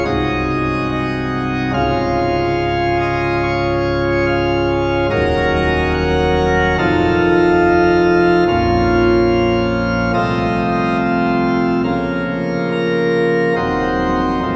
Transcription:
0.05 1.70 C1 medium
0.05 1.70 C2 medium
0.05 1.70 G#3 medium
0.05 1.70 D#4 medium
0.05 1.70 F#4 medium
0.05 0.88 D#5 loud
0.90 1.72 D#5 medium
1.73 5.06 C#1 medium
1.73 5.06 C#2 medium
1.73 5.06 G#3 medium
1.73 5.06 C#4 soft
1.73 5.06 F4 soft
1.73 2.97 F5 loud
3.01 3.37 D#5 loud
3.43 4.25 C#5 loud
4.26 5.08 F5 loud
5.10 6.75 D#1 medium
5.10 6.75 D#2 medium
5.10 6.75 F#3 medium
5.10 6.75 C#4 medium
5.10 6.76 A#4 medium
5.10 5.92 D#5 loud
5.94 6.76 F#5 loud
6.78 8.43 F1 medium
6.78 8.44 F2 medium
6.78 8.44 F3 medium
6.78 8.43 D#4 medium
6.78 8.44 A4 medium
6.78 8.44 F5 loud
8.48 10.11 A#1 medium
8.48 10.11 A#2 medium
8.48 10.11 F3 soft
8.48 10.11 C#4 medium
8.48 10.11 F4 medium
8.48 10.11 F5 loud
10.14 11.80 C2 medium
10.14 11.80 C3 medium
10.14 11.80 F3 medium
10.14 11.80 A3 medium
10.14 11.80 F4 medium
10.14 10.97 D#5 medium
11.84 13.53 C#3 medium
11.84 13.52 F3 soft
11.84 13.53 A#3 medium
11.84 12.68 F4 medium
12.71 13.54 A#4 medium
13.56 14.40 D#1 medium
13.56 14.40 D#2 medium
13.56 14.40 F#3 soft
13.56 14.39 C4 soft
13.56 14.39 D#4 soft
13.56 14.55 C5 medium
14.42 14.55 A1 soft
14.42 14.55 A2 medium
14.42 14.55 F3 soft
14.42 14.55 C4 soft
14.42 14.55 D#4 soft

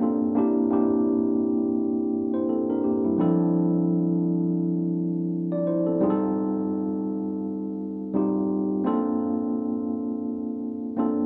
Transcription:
0.00 0.32 A#3 medium
0.00 0.32 C4 medium
0.00 0.33 D4 medium
0.00 0.33 F4 medium
0.00 0.34 A4 medium
0.35 0.67 A#3 medium
0.35 0.68 C4 medium
0.35 0.68 D4 medium
0.35 0.68 E4 medium
0.35 0.69 G4 loud
0.70 1.99 A#3 medium
0.70 1.99 C4 medium
0.70 1.99 D4 medium
0.70 1.99 E4 medium
0.70 2.00 G4 loud
2.34 2.48 E4 soft
2.34 2.48 C5 medium
2.49 2.69 C4 medium
2.49 2.68 A4 medium
2.70 2.84 D4 medium
2.70 2.83 A#4 medium
2.84 3.04 A#3 medium
2.84 3.03 G4 medium
3.04 3.38 G3 medium
3.04 3.19 E4 medium
3.18 4.46 F3 medium
3.18 4.47 C4 medium
3.18 4.47 D4 medium
3.18 4.47 E4 medium
3.18 4.48 A4 loud
5.52 5.66 F4 medium
5.52 5.66 D5 medium
5.67 5.87 E4 medium
5.67 5.86 C5 medium
5.87 6.00 C4 medium
5.87 6.09 A4 medium
6.00 7.29 G3 medium
6.00 7.29 C4 medium
6.00 7.30 D#4 medium
6.00 7.30 F4 medium
6.00 6.10 G#4 medium
6.10 7.34 A4 loud
8.14 8.78 G3 medium
8.14 8.78 C4 medium
8.14 8.79 D#4 medium
8.14 8.79 F4 medium
8.14 8.79 G4 medium
8.84 10.12 A#3 loud
8.84 10.13 C4 medium
8.84 10.13 D4 medium
8.84 10.13 F4 medium
8.84 10.14 A4 loud
10.97 11.25 A#3 medium
10.97 11.25 C4 medium
10.97 11.25 D4 medium
10.97 11.25 F4 medium
10.97 11.25 A4 loud

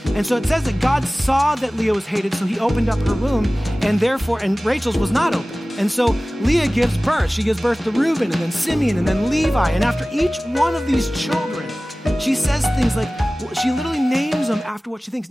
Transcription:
0.00 0.04 D#3 medium
0.00 0.06 G#3 medium
0.00 0.07 B3 medium
0.00 2.71 A#4 medium
0.04 2.64 D#3 medium
0.04 2.65 G#3 medium
0.04 2.65 B3 medium
0.04 kick loud
0.04 ride medium
0.04 maracas medium
0.09 2.66 F#4 medium
0.27 maracas soft
0.43 0.78 G#1 medium
0.43 kick medium
0.43 ride medium
0.65 snare soft
0.65 maracas medium
0.81 1.00 B1 medium
0.81 snare loud
0.81 ride medium
0.81 maracas medium
1.01 snare medium
1.01 maracas soft
1.19 1.91 D#2 medium
1.19 kick medium
1.19 ride medium
1.39 maracas medium
1.57 ride medium
1.57 maracas medium
1.78 snare soft
1.78 maracas soft
1.94 ride medium
2.15 snare medium
2.15 maracas medium
2.31 snare loud
2.31 ride medium
2.31 maracas medium
2.53 snare soft
2.53 maracas soft
2.68 3.42 G#1 medium
2.68 3.01 D#3 medium
2.68 3.02 G#3 medium
2.68 3.02 B3 medium
2.68 3.02 A#4 medium
2.68 ride medium
2.91 maracas medium
3.06 4.90 A#3 medium
3.06 4.91 C#4 medium
3.06 4.90 E4 medium
3.06 4.92 F#4 loud
3.06 kick loud
3.06 ride medium
3.06 maracas medium
3.28 maracas soft
3.44 3.78 G#1 medium
3.44 kick medium
3.44 ride medium
3.65 snare soft
3.65 maracas medium
3.81 4.00 G#1 medium
3.81 snare loud
3.81 ride medium
3.81 maracas medium
4.02 ride soft
4.02 maracas soft
4.19 4.92 D#2 medium
4.19 ride medium
4.39 maracas medium
4.57 ride medium
4.57 maracas medium
4.78 maracas soft
4.94 5.13 G#1 medium
4.94 5.16 E3 medium
4.94 5.16 A#3 medium
4.94 5.17 C#4 medium
4.94 5.17 A#4 loud
4.94 kick medium
4.94 ride medium
5.15 snare soft
5.15 maracas medium
5.32 snare loud
5.32 ride medium
5.32 maracas medium
5.53 snare soft
5.53 maracas soft
5.70 open hi-hat medium
5.90 ride soft
5.90 maracas medium
6.06 7.91 A#3 medium
6.06 7.92 C#4 medium
6.06 7.91 E4 medium
6.06 kick loud
6.06 ride medium
6.06 maracas medium
6.10 7.93 F#4 medium
6.28 maracas soft
6.45 6.78 G#1 medium
6.45 kick medium
6.45 ride medium
6.64 snare soft
6.64 maracas medium
6.82 7.00 G#1 medium
6.82 snare loud
6.82 ride medium
6.82 maracas medium
7.04 snare medium
7.04 maracas soft
7.20 7.91 D#2 medium
7.20 kick medium
7.20 ride medium
7.40 maracas medium
7.57 ride medium
7.57 maracas medium
7.76 snare soft
7.76 maracas soft
7.94 8.65 E3 medium
7.94 8.65 A#3 medium
7.94 8.66 C#4 medium
7.94 8.66 G#4 medium
7.94 ride medium
8.15 snare soft
8.15 maracas medium
8.32 snare loud
8.32 ride medium
8.32 maracas medium
8.52 snare soft
8.52 maracas soft
8.69 9.41 G#1 medium
8.69 9.02 E3 medium
8.69 9.03 A#3 medium
8.69 9.03 C#4 medium
8.69 9.04 G#4 medium
8.69 ride medium
8.89 maracas medium
9.05 10.89 D#3 medium
9.05 10.90 G#3 medium
9.05 10.91 B3 medium
9.05 9.45 D#5 loud
9.05 kick loud
9.05 ride medium
9.05 maracas medium
9.09 10.92 F#4 medium
9.26 maracas soft
9.44 9.78 G#1 medium
9.44 9.79 C#5 medium
9.44 kick medium
9.44 ride medium
9.65 snare soft
9.65 maracas medium
9.81 10.00 B1 medium
9.81 10.16 D#5 loud
9.81 snare loud
9.81 ride medium
9.81 maracas medium
10.02 ride soft
10.02 maracas soft
10.18 10.92 D#2 medium
10.18 10.57 D#5 medium
10.18 ride medium
10.39 maracas medium
10.55 10.95 B4 medium
10.55 ride medium
10.55 maracas medium
10.77 maracas soft
10.93 11.12 G#1 medium
10.93 11.15 D#3 medium
10.93 11.16 G#3 medium
10.93 11.16 B3 medium
10.93 11.32 A#4 medium
10.93 11.16 A#4 medium
10.93 kick medium
10.93 ride medium
11.15 snare medium
11.15 maracas medium
11.31 11.85 B4 loud
11.31 snare loud
11.31 ride medium
11.31 maracas medium
11.53 snare soft
11.53 maracas soft
11.69 open hi-hat medium
11.89 ride soft
11.89 maracas medium
12.05 14.64 D#3 medium
12.05 14.65 G#3 medium
12.05 14.66 B3 medium
12.05 12.60 D#5 loud
12.05 kick loud
12.05 ride medium
12.05 maracas medium
12.10 14.67 F#4 medium
12.27 maracas soft
12.44 12.78 G#1 medium
12.44 kick medium
12.44 ride medium
12.64 13.15 F#5 loud
12.64 snare soft
12.64 maracas medium
12.81 13.00 B1 medium
12.81 snare loud
12.81 ride medium
12.81 maracas medium
13.02 snare medium
13.02 maracas soft
13.19 13.91 D#2 medium
13.19 13.28 G#5 loud
13.19 kick medium
13.19 ride medium
13.39 maracas medium
13.56 14.34 F#5 loud
13.56 ride medium
13.56 maracas medium
13.77 snare soft
13.77 maracas soft
13.94 ride medium
14.15 snare medium
14.15 maracas medium
14.32 14.69 D#5 medium
14.32 snare loud
14.32 ride medium
14.32 maracas medium
14.51 snare soft
14.51 maracas soft

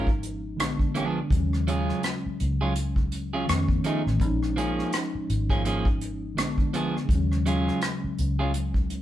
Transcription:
0.00 0.60 G#1 medium
0.00 0.52 F3 medium
0.00 0.54 G#3 medium
0.00 0.59 C#4 medium
0.00 0.57 D#4 medium
0.07 kick medium
0.23 closed hi-hat medium
0.57 1.19 A#1 medium
0.57 1.30 D3 medium
0.57 1.31 G#3 medium
0.57 1.32 B3 medium
0.57 muted clean electric guitar stroke soft
0.57 cross-stick medium
0.57 closed hi-hat medium
0.61 1.32 D4 medium
0.79 kick medium
0.95 1.18 F3 medium
0.95 1.18 B3 medium
0.95 1.18 D4 medium
0.95 1.19 G#4 medium
0.95 closed hi-hat soft
1.27 3.42 C#3 medium
1.27 3.43 F#3 medium
1.27 kick loud
1.31 1.91 D#2 medium
1.31 3.45 G#3 medium
1.31 closed hi-hat medium
1.37 3.47 C#4 medium
1.53 cross-stick soft
1.68 2.01 F#3 medium
1.68 2.01 C#4 medium
1.68 2.02 F4 medium
1.68 2.02 G#4 medium
1.68 closed hi-hat medium
1.89 cross-stick soft
2.03 cross-stick medium
2.03 closed hi-hat medium
2.26 muted fingered electric bass stroke soft
2.40 3.45 C#2 medium
2.40 closed hi-hat medium
2.61 2.73 F#3 soft
2.61 2.73 C#4 soft
2.61 2.73 F4 medium
2.61 2.72 G#4 medium
2.76 closed hi-hat medium
2.96 kick medium
3.12 closed hi-hat medium
3.33 3.46 F#3 soft
3.33 3.45 C#4 soft
3.33 3.45 F4 soft
3.33 3.45 G#4 medium
3.46 3.79 F2 medium
3.46 4.19 D#3 medium
3.46 4.20 A3 medium
3.46 4.21 B3 medium
3.46 cross-stick medium
3.46 closed hi-hat medium
3.51 4.21 C#4 medium
3.69 kick medium
3.84 4.01 F3 medium
3.84 4.01 A3 medium
3.84 4.01 D#4 medium
3.84 4.02 G#4 medium
3.84 closed hi-hat medium
4.07 4.20 A1 medium
4.07 cross-stick soft
4.16 6.31 F3 medium
4.16 6.32 G#3 medium
4.16 kick medium
4.20 4.80 A#1 medium
4.20 6.34 C#4 medium
4.20 closed hi-hat medium
4.26 6.36 D#4 medium
4.43 cross-stick soft
4.56 4.90 F3 medium
4.56 4.90 A#3 medium
4.56 4.91 C#4 medium
4.56 4.91 G#4 medium
4.56 closed hi-hat medium
4.79 cross-stick soft
4.93 cross-stick medium
4.93 closed hi-hat medium
5.15 muted fingered electric bass stroke soft
5.30 6.38 G#1 medium
5.30 closed hi-hat medium
5.50 5.62 F3 soft
5.50 5.62 A#3 soft
5.50 5.62 C#4 soft
5.50 5.62 G#4 medium
5.50 kick medium
5.65 5.86 F3 medium
5.65 5.86 A#3 medium
5.65 5.87 C#4 medium
5.65 5.87 G#4 medium
5.65 closed hi-hat medium
5.85 kick medium
6.01 closed hi-hat medium
6.35 6.98 A#1 medium
6.35 7.08 D3 medium
6.35 7.09 G#3 medium
6.35 7.10 B3 medium
6.35 muted clean electric guitar stroke soft
6.35 cross-stick medium
6.35 closed hi-hat medium
6.40 7.11 D4 medium
6.58 kick medium
6.74 6.95 F3 medium
6.74 6.95 B3 medium
6.74 6.95 D4 medium
6.74 6.96 G#4 medium
6.74 closed hi-hat medium
6.97 cross-stick soft
7.05 9.01 C#3 medium
7.05 9.01 F#3 medium
7.05 kick loud
7.10 7.70 D#2 loud
7.10 9.01 G#3 medium
7.10 closed hi-hat medium
7.15 9.01 C#4 medium
7.32 cross-stick soft
7.46 7.79 F#3 medium
7.46 7.80 C#4 medium
7.46 7.80 F4 medium
7.46 7.80 G#4 medium
7.46 closed hi-hat medium
7.68 cross-stick soft
7.82 cross-stick medium
7.82 closed hi-hat medium
8.04 muted fingered electric bass stroke soft
8.18 9.01 C#2 medium
8.18 closed hi-hat soft
8.39 8.52 F#3 soft
8.39 8.51 C#4 soft
8.39 8.51 F4 medium
8.39 8.51 G#4 medium
8.54 closed hi-hat medium
8.74 kick medium
8.90 closed hi-hat medium

